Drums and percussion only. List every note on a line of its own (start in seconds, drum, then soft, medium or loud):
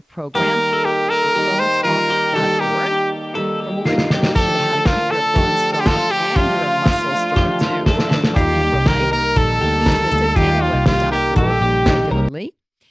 3.85 snare soft
3.98 snare medium
4.10 snare medium
4.23 snare medium
4.36 kick medium
4.36 closed hi-hat medium
4.85 kick loud
4.85 snare loud
4.85 closed hi-hat medium
5.35 kick loud
5.35 closed hi-hat medium
5.86 kick medium
5.86 snare loud
5.86 closed hi-hat medium
6.36 kick loud
6.36 closed hi-hat medium
6.86 kick medium
6.86 snare loud
6.86 closed hi-hat medium
7.36 kick medium
7.36 snare soft
7.61 snare medium
7.86 kick medium
7.86 snare medium
7.99 snare medium
8.11 snare medium
8.24 snare medium
8.36 kick loud
8.36 closed hi-hat medium
8.86 kick loud
8.86 snare loud
8.86 closed hi-hat medium
9.36 kick medium
9.36 closed hi-hat medium
9.86 kick loud
9.86 snare loud
9.86 closed hi-hat soft
10.36 kick medium
10.36 closed hi-hat medium
10.86 kick loud
10.86 snare loud
10.86 closed hi-hat medium
11.36 kick medium
11.36 closed hi-hat medium
11.86 kick medium
11.86 snare loud
11.86 closed hi-hat medium